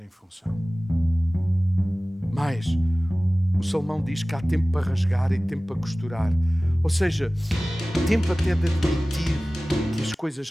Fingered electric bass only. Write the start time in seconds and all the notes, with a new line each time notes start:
0.46 A1
0.90 E2
1.34 F#2
1.78 G2
2.23 A1
2.66 E2
3.11 F#2
3.54 G2
3.98 A1
4.43 E2
4.86 F#2
5.31 G2
5.75 A1
6.19 E2
6.62 E1
7.06 G#1
7.52 A1
7.95 E2
8.39 E2
8.83 C#2
9.27 D2
9.70 A2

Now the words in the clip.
em função. Mas o Salmão diz que há tempo para rasgar e tempo para costurar. Ou seja, tempo até de admitir que as coisas